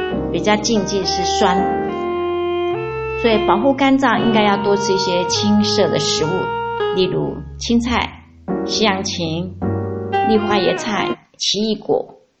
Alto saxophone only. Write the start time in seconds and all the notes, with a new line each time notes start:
Already playing: F#4
0.75 D#4
1.03 G4
1.89 F4
2.74 A4
3.32 F4
4.18 F#4
4.48 A#4
5.35 G#4
6.23 A#4
6.80 G#4
10.13 G4
10.35 F4
10.57 F#4
10.78 D#4
10.97 F4